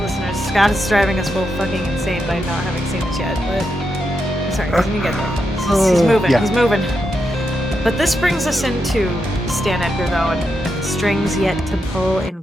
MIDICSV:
0, 0, Header, 1, 5, 480
1, 0, Start_track
1, 0, Tempo, 587659
1, 74, Time_signature, 4, 2, 24, 8
1, 10038, End_track
2, 0, Start_track
2, 0, Title_t, "Lead electric guitar"
2, 0, Program_c, 0, 29
2, 71, Note_on_c, 0, 79, 94
2, 228, Note_off_c, 0, 79, 0
2, 234, Note_on_c, 0, 82, 91
2, 389, Note_off_c, 0, 82, 0
2, 395, Note_on_c, 0, 79, 94
2, 548, Note_on_c, 0, 72, 99
2, 549, Note_off_c, 0, 79, 0
2, 1956, Note_off_c, 0, 72, 0
2, 2469, Note_on_c, 0, 84, 110
2, 2618, Note_off_c, 0, 84, 0
2, 2621, Note_on_c, 0, 82, 89
2, 2780, Note_off_c, 0, 82, 0
2, 2792, Note_on_c, 0, 78, 81
2, 2943, Note_on_c, 0, 82, 102
2, 2946, Note_off_c, 0, 78, 0
2, 3101, Note_off_c, 0, 82, 0
2, 3111, Note_on_c, 0, 78, 98
2, 3273, Note_off_c, 0, 78, 0
2, 3273, Note_on_c, 0, 77, 92
2, 3431, Note_off_c, 0, 77, 0
2, 3431, Note_on_c, 0, 75, 97
2, 3705, Note_off_c, 0, 75, 0
2, 4240, Note_on_c, 0, 82, 111
2, 4389, Note_off_c, 0, 82, 0
2, 4560, Note_on_c, 0, 84, 99
2, 4731, Note_off_c, 0, 84, 0
2, 4731, Note_on_c, 0, 82, 102
2, 4874, Note_off_c, 0, 82, 0
2, 4887, Note_on_c, 0, 77, 95
2, 5032, Note_off_c, 0, 77, 0
2, 5049, Note_on_c, 0, 82, 101
2, 5193, Note_off_c, 0, 82, 0
2, 5198, Note_on_c, 0, 78, 102
2, 5348, Note_off_c, 0, 78, 0
2, 5360, Note_on_c, 0, 77, 87
2, 5508, Note_off_c, 0, 77, 0
2, 5519, Note_on_c, 0, 72, 81
2, 5668, Note_off_c, 0, 72, 0
2, 5684, Note_on_c, 0, 77, 89
2, 5831, Note_off_c, 0, 77, 0
2, 5839, Note_on_c, 0, 75, 94
2, 5988, Note_off_c, 0, 75, 0
2, 6001, Note_on_c, 0, 72, 95
2, 6149, Note_off_c, 0, 72, 0
2, 6158, Note_on_c, 0, 72, 107
2, 7083, Note_off_c, 0, 72, 0
2, 7758, Note_on_c, 0, 84, 93
2, 7908, Note_off_c, 0, 84, 0
2, 7924, Note_on_c, 0, 82, 84
2, 8071, Note_off_c, 0, 82, 0
2, 8077, Note_on_c, 0, 79, 103
2, 8239, Note_off_c, 0, 79, 0
2, 8239, Note_on_c, 0, 77, 93
2, 8388, Note_off_c, 0, 77, 0
2, 8390, Note_on_c, 0, 75, 96
2, 8545, Note_off_c, 0, 75, 0
2, 8545, Note_on_c, 0, 72, 101
2, 8710, Note_off_c, 0, 72, 0
2, 8710, Note_on_c, 0, 70, 97
2, 8865, Note_off_c, 0, 70, 0
2, 8870, Note_on_c, 0, 66, 95
2, 9021, Note_off_c, 0, 66, 0
2, 9021, Note_on_c, 0, 63, 101
2, 9647, Note_off_c, 0, 63, 0
2, 10038, End_track
3, 0, Start_track
3, 0, Title_t, "Distorted electric guitar"
3, 0, Program_c, 1, 30
3, 71, Note_on_c, 1, 36, 93
3, 73, Note_on_c, 1, 43, 93
3, 81, Note_on_c, 1, 48, 96
3, 545, Note_off_c, 1, 36, 0
3, 547, Note_off_c, 1, 43, 0
3, 549, Note_on_c, 1, 37, 88
3, 551, Note_off_c, 1, 48, 0
3, 553, Note_on_c, 1, 44, 78
3, 555, Note_on_c, 1, 49, 90
3, 823, Note_off_c, 1, 37, 0
3, 826, Note_on_c, 1, 39, 88
3, 829, Note_off_c, 1, 44, 0
3, 830, Note_off_c, 1, 49, 0
3, 832, Note_on_c, 1, 46, 89
3, 834, Note_on_c, 1, 51, 100
3, 1015, Note_off_c, 1, 39, 0
3, 1018, Note_on_c, 1, 42, 94
3, 1020, Note_off_c, 1, 46, 0
3, 1023, Note_off_c, 1, 51, 0
3, 1023, Note_on_c, 1, 49, 101
3, 1026, Note_on_c, 1, 54, 92
3, 1498, Note_off_c, 1, 42, 0
3, 1501, Note_off_c, 1, 49, 0
3, 1502, Note_on_c, 1, 41, 99
3, 1503, Note_off_c, 1, 54, 0
3, 1505, Note_on_c, 1, 48, 104
3, 1640, Note_off_c, 1, 41, 0
3, 1642, Note_off_c, 1, 48, 0
3, 1644, Note_on_c, 1, 44, 87
3, 1648, Note_on_c, 1, 51, 88
3, 1779, Note_off_c, 1, 44, 0
3, 1782, Note_on_c, 1, 43, 87
3, 1784, Note_off_c, 1, 51, 0
3, 1787, Note_on_c, 1, 50, 94
3, 1872, Note_off_c, 1, 43, 0
3, 1876, Note_on_c, 1, 46, 99
3, 1881, Note_off_c, 1, 50, 0
3, 1884, Note_on_c, 1, 53, 99
3, 1967, Note_off_c, 1, 46, 0
3, 1970, Note_on_c, 1, 36, 96
3, 1973, Note_off_c, 1, 53, 0
3, 1976, Note_on_c, 1, 43, 103
3, 1977, Note_on_c, 1, 48, 97
3, 2446, Note_off_c, 1, 36, 0
3, 2449, Note_on_c, 1, 37, 88
3, 2453, Note_off_c, 1, 43, 0
3, 2456, Note_off_c, 1, 48, 0
3, 2457, Note_on_c, 1, 44, 90
3, 2459, Note_on_c, 1, 49, 96
3, 2733, Note_off_c, 1, 37, 0
3, 2736, Note_on_c, 1, 39, 101
3, 2738, Note_off_c, 1, 44, 0
3, 2740, Note_off_c, 1, 49, 0
3, 2741, Note_on_c, 1, 46, 100
3, 2745, Note_on_c, 1, 51, 98
3, 2930, Note_off_c, 1, 39, 0
3, 2932, Note_off_c, 1, 46, 0
3, 2934, Note_on_c, 1, 42, 90
3, 2935, Note_on_c, 1, 49, 92
3, 2939, Note_off_c, 1, 51, 0
3, 2944, Note_on_c, 1, 54, 103
3, 3696, Note_off_c, 1, 42, 0
3, 3697, Note_off_c, 1, 49, 0
3, 3699, Note_on_c, 1, 41, 93
3, 3702, Note_off_c, 1, 54, 0
3, 3705, Note_on_c, 1, 48, 104
3, 3798, Note_off_c, 1, 41, 0
3, 3801, Note_off_c, 1, 48, 0
3, 3802, Note_on_c, 1, 36, 70
3, 3806, Note_on_c, 1, 43, 83
3, 3881, Note_off_c, 1, 36, 0
3, 3887, Note_off_c, 1, 43, 0
3, 3891, Note_on_c, 1, 36, 100
3, 3897, Note_on_c, 1, 43, 90
3, 3900, Note_on_c, 1, 48, 106
3, 4373, Note_off_c, 1, 36, 0
3, 4376, Note_off_c, 1, 43, 0
3, 4377, Note_off_c, 1, 48, 0
3, 4378, Note_on_c, 1, 37, 89
3, 4383, Note_on_c, 1, 44, 94
3, 4388, Note_on_c, 1, 49, 100
3, 4658, Note_off_c, 1, 37, 0
3, 4661, Note_off_c, 1, 44, 0
3, 4663, Note_off_c, 1, 49, 0
3, 4664, Note_on_c, 1, 39, 94
3, 4667, Note_on_c, 1, 46, 95
3, 4670, Note_on_c, 1, 51, 100
3, 4856, Note_off_c, 1, 39, 0
3, 4859, Note_off_c, 1, 46, 0
3, 4859, Note_on_c, 1, 42, 100
3, 4860, Note_off_c, 1, 51, 0
3, 4863, Note_on_c, 1, 49, 107
3, 4868, Note_on_c, 1, 54, 103
3, 5618, Note_off_c, 1, 42, 0
3, 5620, Note_off_c, 1, 49, 0
3, 5623, Note_off_c, 1, 54, 0
3, 5628, Note_on_c, 1, 41, 98
3, 5631, Note_on_c, 1, 48, 93
3, 5717, Note_off_c, 1, 41, 0
3, 5720, Note_on_c, 1, 36, 75
3, 5723, Note_off_c, 1, 48, 0
3, 5726, Note_on_c, 1, 43, 77
3, 5806, Note_off_c, 1, 36, 0
3, 5814, Note_off_c, 1, 43, 0
3, 5816, Note_on_c, 1, 36, 90
3, 5824, Note_on_c, 1, 43, 89
3, 5827, Note_on_c, 1, 48, 106
3, 6290, Note_off_c, 1, 36, 0
3, 6293, Note_off_c, 1, 43, 0
3, 6293, Note_on_c, 1, 37, 85
3, 6296, Note_on_c, 1, 44, 97
3, 6297, Note_off_c, 1, 48, 0
3, 6300, Note_on_c, 1, 49, 102
3, 6575, Note_off_c, 1, 37, 0
3, 6577, Note_off_c, 1, 44, 0
3, 6579, Note_off_c, 1, 49, 0
3, 6582, Note_on_c, 1, 39, 89
3, 6586, Note_on_c, 1, 46, 104
3, 6590, Note_on_c, 1, 51, 111
3, 6773, Note_off_c, 1, 39, 0
3, 6776, Note_off_c, 1, 46, 0
3, 6777, Note_on_c, 1, 42, 87
3, 6779, Note_off_c, 1, 51, 0
3, 6779, Note_on_c, 1, 49, 113
3, 6783, Note_on_c, 1, 54, 104
3, 7249, Note_off_c, 1, 42, 0
3, 7253, Note_on_c, 1, 41, 106
3, 7256, Note_off_c, 1, 49, 0
3, 7258, Note_off_c, 1, 54, 0
3, 7259, Note_on_c, 1, 48, 99
3, 7390, Note_off_c, 1, 41, 0
3, 7393, Note_off_c, 1, 48, 0
3, 7393, Note_on_c, 1, 44, 84
3, 7397, Note_on_c, 1, 51, 89
3, 7532, Note_off_c, 1, 44, 0
3, 7535, Note_on_c, 1, 43, 97
3, 7536, Note_off_c, 1, 51, 0
3, 7539, Note_on_c, 1, 50, 91
3, 7630, Note_off_c, 1, 43, 0
3, 7634, Note_on_c, 1, 46, 102
3, 7637, Note_off_c, 1, 50, 0
3, 7640, Note_on_c, 1, 53, 106
3, 7733, Note_off_c, 1, 46, 0
3, 7736, Note_off_c, 1, 53, 0
3, 7736, Note_on_c, 1, 36, 86
3, 7740, Note_on_c, 1, 43, 96
3, 7748, Note_on_c, 1, 48, 108
3, 8216, Note_off_c, 1, 36, 0
3, 8218, Note_off_c, 1, 43, 0
3, 8220, Note_on_c, 1, 37, 95
3, 8222, Note_off_c, 1, 48, 0
3, 8224, Note_on_c, 1, 44, 86
3, 8228, Note_on_c, 1, 49, 107
3, 8497, Note_off_c, 1, 37, 0
3, 8500, Note_on_c, 1, 39, 92
3, 8502, Note_off_c, 1, 44, 0
3, 8504, Note_off_c, 1, 49, 0
3, 8508, Note_on_c, 1, 46, 103
3, 8511, Note_on_c, 1, 51, 100
3, 8696, Note_off_c, 1, 39, 0
3, 8700, Note_off_c, 1, 46, 0
3, 8702, Note_off_c, 1, 51, 0
3, 8706, Note_on_c, 1, 42, 88
3, 8712, Note_on_c, 1, 49, 98
3, 8714, Note_on_c, 1, 54, 105
3, 9182, Note_off_c, 1, 42, 0
3, 9185, Note_off_c, 1, 49, 0
3, 9186, Note_off_c, 1, 54, 0
3, 9188, Note_on_c, 1, 41, 103
3, 9194, Note_on_c, 1, 48, 118
3, 9320, Note_off_c, 1, 41, 0
3, 9322, Note_off_c, 1, 48, 0
3, 9323, Note_on_c, 1, 44, 85
3, 9326, Note_on_c, 1, 51, 105
3, 9462, Note_off_c, 1, 44, 0
3, 9463, Note_off_c, 1, 51, 0
3, 9465, Note_on_c, 1, 43, 93
3, 9469, Note_on_c, 1, 50, 101
3, 9562, Note_off_c, 1, 43, 0
3, 9564, Note_off_c, 1, 50, 0
3, 9567, Note_on_c, 1, 46, 99
3, 9574, Note_on_c, 1, 53, 126
3, 9653, Note_off_c, 1, 46, 0
3, 9657, Note_on_c, 1, 36, 82
3, 9660, Note_off_c, 1, 53, 0
3, 9663, Note_on_c, 1, 43, 101
3, 9667, Note_on_c, 1, 48, 93
3, 10034, Note_off_c, 1, 36, 0
3, 10038, Note_off_c, 1, 43, 0
3, 10038, Note_off_c, 1, 48, 0
3, 10038, End_track
4, 0, Start_track
4, 0, Title_t, "Fingered electric bass"
4, 0, Program_c, 2, 33
4, 77, Note_on_c, 2, 24, 94
4, 522, Note_off_c, 2, 24, 0
4, 555, Note_on_c, 2, 25, 92
4, 819, Note_off_c, 2, 25, 0
4, 836, Note_on_c, 2, 27, 94
4, 1018, Note_off_c, 2, 27, 0
4, 1025, Note_on_c, 2, 30, 92
4, 1475, Note_off_c, 2, 30, 0
4, 1509, Note_on_c, 2, 29, 90
4, 1642, Note_off_c, 2, 29, 0
4, 1650, Note_on_c, 2, 32, 88
4, 1784, Note_off_c, 2, 32, 0
4, 1789, Note_on_c, 2, 31, 93
4, 1883, Note_off_c, 2, 31, 0
4, 1891, Note_on_c, 2, 34, 88
4, 1983, Note_off_c, 2, 34, 0
4, 1987, Note_on_c, 2, 24, 88
4, 2435, Note_off_c, 2, 24, 0
4, 2464, Note_on_c, 2, 25, 100
4, 2731, Note_off_c, 2, 25, 0
4, 2748, Note_on_c, 2, 27, 94
4, 2932, Note_off_c, 2, 27, 0
4, 2952, Note_on_c, 2, 30, 105
4, 3681, Note_off_c, 2, 30, 0
4, 3708, Note_on_c, 2, 29, 92
4, 3801, Note_off_c, 2, 29, 0
4, 3815, Note_on_c, 2, 24, 86
4, 3900, Note_off_c, 2, 24, 0
4, 3905, Note_on_c, 2, 24, 93
4, 4353, Note_off_c, 2, 24, 0
4, 4384, Note_on_c, 2, 25, 95
4, 4650, Note_off_c, 2, 25, 0
4, 4672, Note_on_c, 2, 27, 92
4, 4853, Note_off_c, 2, 27, 0
4, 4877, Note_on_c, 2, 30, 102
4, 5603, Note_off_c, 2, 30, 0
4, 5630, Note_on_c, 2, 29, 97
4, 5721, Note_off_c, 2, 29, 0
4, 5733, Note_on_c, 2, 24, 82
4, 5818, Note_off_c, 2, 24, 0
4, 5823, Note_on_c, 2, 24, 93
4, 6271, Note_off_c, 2, 24, 0
4, 6304, Note_on_c, 2, 25, 100
4, 6570, Note_off_c, 2, 25, 0
4, 6590, Note_on_c, 2, 27, 97
4, 6772, Note_off_c, 2, 27, 0
4, 6788, Note_on_c, 2, 30, 105
4, 7234, Note_off_c, 2, 30, 0
4, 7264, Note_on_c, 2, 29, 103
4, 7397, Note_off_c, 2, 29, 0
4, 7408, Note_on_c, 2, 32, 94
4, 7541, Note_off_c, 2, 32, 0
4, 7554, Note_on_c, 2, 31, 96
4, 7639, Note_off_c, 2, 31, 0
4, 7644, Note_on_c, 2, 34, 92
4, 7737, Note_off_c, 2, 34, 0
4, 7743, Note_on_c, 2, 24, 91
4, 8193, Note_off_c, 2, 24, 0
4, 8222, Note_on_c, 2, 25, 103
4, 8489, Note_off_c, 2, 25, 0
4, 8507, Note_on_c, 2, 27, 102
4, 8692, Note_off_c, 2, 27, 0
4, 8710, Note_on_c, 2, 30, 106
4, 9157, Note_off_c, 2, 30, 0
4, 9189, Note_on_c, 2, 29, 91
4, 9322, Note_off_c, 2, 29, 0
4, 9331, Note_on_c, 2, 32, 94
4, 9464, Note_off_c, 2, 32, 0
4, 9470, Note_on_c, 2, 31, 103
4, 9563, Note_off_c, 2, 31, 0
4, 9569, Note_on_c, 2, 34, 96
4, 9662, Note_off_c, 2, 34, 0
4, 9665, Note_on_c, 2, 24, 84
4, 10025, Note_off_c, 2, 24, 0
4, 10038, End_track
5, 0, Start_track
5, 0, Title_t, "Drums"
5, 74, Note_on_c, 9, 36, 91
5, 77, Note_on_c, 9, 51, 94
5, 156, Note_off_c, 9, 36, 0
5, 158, Note_off_c, 9, 51, 0
5, 361, Note_on_c, 9, 51, 76
5, 443, Note_off_c, 9, 51, 0
5, 553, Note_on_c, 9, 36, 102
5, 556, Note_on_c, 9, 51, 100
5, 634, Note_off_c, 9, 36, 0
5, 638, Note_off_c, 9, 51, 0
5, 836, Note_on_c, 9, 36, 110
5, 839, Note_on_c, 9, 51, 78
5, 917, Note_off_c, 9, 36, 0
5, 921, Note_off_c, 9, 51, 0
5, 1028, Note_on_c, 9, 51, 99
5, 1035, Note_on_c, 9, 38, 122
5, 1110, Note_off_c, 9, 51, 0
5, 1116, Note_off_c, 9, 38, 0
5, 1313, Note_on_c, 9, 51, 75
5, 1395, Note_off_c, 9, 51, 0
5, 1423, Note_on_c, 9, 38, 35
5, 1504, Note_off_c, 9, 38, 0
5, 1509, Note_on_c, 9, 36, 101
5, 1510, Note_on_c, 9, 51, 106
5, 1590, Note_off_c, 9, 36, 0
5, 1592, Note_off_c, 9, 51, 0
5, 1795, Note_on_c, 9, 51, 76
5, 1877, Note_off_c, 9, 51, 0
5, 1887, Note_on_c, 9, 36, 113
5, 1969, Note_off_c, 9, 36, 0
5, 1983, Note_on_c, 9, 36, 94
5, 1984, Note_on_c, 9, 49, 102
5, 2065, Note_off_c, 9, 36, 0
5, 2065, Note_off_c, 9, 49, 0
5, 2266, Note_on_c, 9, 51, 84
5, 2348, Note_off_c, 9, 51, 0
5, 2456, Note_on_c, 9, 51, 110
5, 2461, Note_on_c, 9, 36, 113
5, 2537, Note_off_c, 9, 51, 0
5, 2542, Note_off_c, 9, 36, 0
5, 2742, Note_on_c, 9, 51, 86
5, 2745, Note_on_c, 9, 36, 122
5, 2823, Note_off_c, 9, 51, 0
5, 2827, Note_off_c, 9, 36, 0
5, 2939, Note_on_c, 9, 51, 110
5, 2946, Note_on_c, 9, 38, 119
5, 3021, Note_off_c, 9, 51, 0
5, 3028, Note_off_c, 9, 38, 0
5, 3224, Note_on_c, 9, 51, 77
5, 3305, Note_off_c, 9, 51, 0
5, 3418, Note_on_c, 9, 51, 110
5, 3499, Note_off_c, 9, 51, 0
5, 3703, Note_on_c, 9, 51, 74
5, 3706, Note_on_c, 9, 36, 115
5, 3785, Note_off_c, 9, 51, 0
5, 3788, Note_off_c, 9, 36, 0
5, 3900, Note_on_c, 9, 51, 94
5, 3902, Note_on_c, 9, 36, 95
5, 3981, Note_off_c, 9, 51, 0
5, 3984, Note_off_c, 9, 36, 0
5, 4188, Note_on_c, 9, 51, 71
5, 4270, Note_off_c, 9, 51, 0
5, 4379, Note_on_c, 9, 51, 95
5, 4383, Note_on_c, 9, 36, 106
5, 4461, Note_off_c, 9, 51, 0
5, 4465, Note_off_c, 9, 36, 0
5, 4669, Note_on_c, 9, 36, 115
5, 4670, Note_on_c, 9, 51, 84
5, 4750, Note_off_c, 9, 36, 0
5, 4752, Note_off_c, 9, 51, 0
5, 4865, Note_on_c, 9, 51, 98
5, 4872, Note_on_c, 9, 38, 125
5, 4947, Note_off_c, 9, 51, 0
5, 4953, Note_off_c, 9, 38, 0
5, 5148, Note_on_c, 9, 51, 71
5, 5230, Note_off_c, 9, 51, 0
5, 5341, Note_on_c, 9, 51, 112
5, 5423, Note_off_c, 9, 51, 0
5, 5627, Note_on_c, 9, 36, 101
5, 5629, Note_on_c, 9, 51, 72
5, 5709, Note_off_c, 9, 36, 0
5, 5710, Note_off_c, 9, 51, 0
5, 5821, Note_on_c, 9, 36, 97
5, 5821, Note_on_c, 9, 51, 110
5, 5902, Note_off_c, 9, 36, 0
5, 5903, Note_off_c, 9, 51, 0
5, 6107, Note_on_c, 9, 51, 78
5, 6188, Note_off_c, 9, 51, 0
5, 6302, Note_on_c, 9, 36, 120
5, 6306, Note_on_c, 9, 51, 112
5, 6384, Note_off_c, 9, 36, 0
5, 6387, Note_off_c, 9, 51, 0
5, 6586, Note_on_c, 9, 36, 115
5, 6590, Note_on_c, 9, 51, 90
5, 6667, Note_off_c, 9, 36, 0
5, 6671, Note_off_c, 9, 51, 0
5, 6778, Note_on_c, 9, 51, 108
5, 6784, Note_on_c, 9, 38, 117
5, 6859, Note_off_c, 9, 51, 0
5, 6866, Note_off_c, 9, 38, 0
5, 7064, Note_on_c, 9, 51, 77
5, 7145, Note_off_c, 9, 51, 0
5, 7260, Note_on_c, 9, 36, 115
5, 7260, Note_on_c, 9, 51, 105
5, 7341, Note_off_c, 9, 36, 0
5, 7342, Note_off_c, 9, 51, 0
5, 7547, Note_on_c, 9, 51, 74
5, 7629, Note_off_c, 9, 51, 0
5, 7642, Note_on_c, 9, 36, 108
5, 7724, Note_off_c, 9, 36, 0
5, 7740, Note_on_c, 9, 36, 91
5, 7742, Note_on_c, 9, 51, 99
5, 7822, Note_off_c, 9, 36, 0
5, 7823, Note_off_c, 9, 51, 0
5, 8026, Note_on_c, 9, 51, 74
5, 8108, Note_off_c, 9, 51, 0
5, 8220, Note_on_c, 9, 36, 114
5, 8222, Note_on_c, 9, 51, 106
5, 8302, Note_off_c, 9, 36, 0
5, 8304, Note_off_c, 9, 51, 0
5, 8505, Note_on_c, 9, 36, 114
5, 8506, Note_on_c, 9, 51, 83
5, 8587, Note_off_c, 9, 36, 0
5, 8588, Note_off_c, 9, 51, 0
5, 8697, Note_on_c, 9, 51, 102
5, 8704, Note_on_c, 9, 38, 120
5, 8779, Note_off_c, 9, 51, 0
5, 8785, Note_off_c, 9, 38, 0
5, 8986, Note_on_c, 9, 51, 75
5, 9068, Note_off_c, 9, 51, 0
5, 9190, Note_on_c, 9, 38, 70
5, 9272, Note_off_c, 9, 38, 0
5, 9467, Note_on_c, 9, 45, 94
5, 9548, Note_off_c, 9, 45, 0
5, 9568, Note_on_c, 9, 43, 100
5, 9650, Note_off_c, 9, 43, 0
5, 9661, Note_on_c, 9, 49, 104
5, 9663, Note_on_c, 9, 36, 100
5, 9742, Note_off_c, 9, 49, 0
5, 9744, Note_off_c, 9, 36, 0
5, 10038, End_track
0, 0, End_of_file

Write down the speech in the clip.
listeners, Scott is driving us both fucking insane by not having seen this yet. But sorry, he's gonna get there. He's, he's uh, moving. Yeah. He's moving. But this brings us into Stan Edgar, though, and, and strings yet to pull in